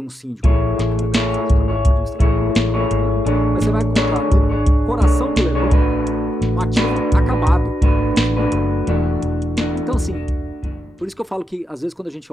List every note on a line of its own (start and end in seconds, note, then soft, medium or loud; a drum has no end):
0.43 0.72 A1 medium
0.43 1.12 A3 medium
0.43 1.14 E4 medium
0.43 1.14 G#4 medium
0.43 1.15 C#5 medium
0.43 kick loud
0.43 closed hi-hat medium
0.79 1.36 A1 medium
0.79 snare soft
0.79 closed hi-hat medium
0.99 closed hi-hat medium
1.14 1.69 A3 medium
1.14 1.69 E4 medium
1.14 1.68 G#4 medium
1.14 1.67 C#5 medium
1.14 snare loud
1.14 closed hi-hat medium
1.34 closed hi-hat soft
1.50 2.06 G#1 medium
1.50 kick medium
1.50 closed hi-hat medium
1.68 2.19 E4 soft
1.68 2.20 G#4 soft
1.68 2.20 C#5 medium
1.85 kick medium
1.85 closed hi-hat medium
2.19 2.48 A1 medium
2.19 2.74 A3 medium
2.19 2.74 E4 medium
2.19 2.73 G#4 medium
2.19 2.73 C#5 medium
2.19 kick medium
2.19 closed hi-hat medium
2.55 2.84 A1 medium
2.55 snare loud
2.55 closed hi-hat medium
2.74 3.24 A3 medium
2.74 3.25 E4 medium
2.74 3.26 G#4 medium
2.74 3.25 C#5 medium
2.91 3.19 G#1 medium
2.91 closed hi-hat medium
3.25 3.54 A1 loud
3.25 3.95 A3 medium
3.25 3.95 D4 medium
3.25 3.95 G#4 medium
3.25 3.96 C#5 medium
3.25 closed hi-hat medium
3.61 4.17 A1 medium
3.61 snare soft
3.61 closed hi-hat medium
3.81 closed hi-hat medium
3.95 4.50 A3 medium
3.95 4.50 D4 medium
3.95 4.50 G#4 medium
3.95 4.48 C#5 medium
3.95 snare loud
3.95 closed hi-hat medium
4.16 closed hi-hat soft
4.32 5.01 G#1 medium
4.32 kick medium
4.32 closed hi-hat medium
4.50 5.00 D4 soft
4.50 5.01 G#4 medium
4.50 5.01 C#5 medium
4.66 kick medium
4.66 closed hi-hat medium
5.00 5.29 B1 medium
5.00 5.55 A3 medium
5.00 5.55 D4 medium
5.00 5.54 G#4 medium
5.00 5.54 C#5 medium
5.00 kick medium
5.00 closed hi-hat medium
5.36 5.72 B1 medium
5.36 snare loud
5.36 closed hi-hat medium
5.55 5.70 A3 medium
5.55 5.71 D4 medium
5.55 5.71 G#4 medium
5.55 5.71 C#5 medium
5.71 6.28 A1 loud
5.71 6.76 A3 medium
5.71 6.76 D4 medium
5.71 6.77 F#4 medium
5.71 6.77 B4 medium
5.71 kick loud
5.71 closed hi-hat medium
6.07 closed hi-hat medium
6.41 6.98 A1 medium
6.41 snare soft
6.41 closed hi-hat medium
6.61 closed hi-hat medium
6.76 7.31 A3 medium
6.76 7.31 D4 medium
6.76 7.30 F#4 medium
6.76 7.29 B4 medium
6.76 snare loud
6.76 closed hi-hat medium
6.96 closed hi-hat soft
7.12 7.68 A1 medium
7.12 kick medium
7.12 closed hi-hat medium
7.30 7.81 D4 soft
7.30 7.82 F#4 medium
7.30 7.82 B4 medium
7.47 kick medium
7.47 closed hi-hat medium
7.82 8.10 G#1 medium
7.82 8.36 A3 medium
7.82 8.37 D4 medium
7.82 8.36 F#4 medium
7.82 8.36 B4 medium
7.82 kick medium
7.82 closed hi-hat medium
8.16 8.45 A1 loud
8.16 snare loud
8.16 closed hi-hat medium
8.37 8.87 A3 medium
8.37 8.87 D4 medium
8.37 8.88 F#4 medium
8.37 8.88 B4 medium
8.52 8.80 F#1 medium
8.52 closed hi-hat medium
8.87 9.16 E1 loud
8.87 9.57 E3 medium
8.87 9.58 A3 medium
8.87 9.58 D4 medium
8.87 9.58 F#4 medium
8.87 closed hi-hat medium
9.22 9.79 E1 medium
9.22 closed hi-hat medium
9.42 closed hi-hat medium
9.57 10.12 E3 medium
9.57 10.12 A3 medium
9.57 10.12 D4 medium
9.57 10.11 F#4 medium
9.57 snare loud
9.57 closed hi-hat medium
9.77 closed hi-hat soft
9.93 10.49 E1 medium
9.93 kick medium
9.93 closed hi-hat medium
10.13 10.62 A3 soft
10.13 10.63 D4 medium
10.13 10.63 F#4 medium
10.28 kick medium
10.28 closed hi-hat medium
10.63 10.91 F#1 medium
10.63 11.17 E3 medium
10.63 11.18 A3 medium
10.63 11.17 D4 medium
10.63 11.17 F#4 medium
10.63 kick medium
10.63 closed hi-hat medium
10.98 11.26 F#1 medium
10.98 snare medium
10.98 closed hi-hat medium
11.18 11.69 E3 medium
11.18 11.69 A3 medium
11.18 11.69 D4 medium
11.18 11.69 F#4 medium
11.33 11.61 F#1 medium
11.33 closed hi-hat medium
11.33 mid tom medium
11.53 floor tom medium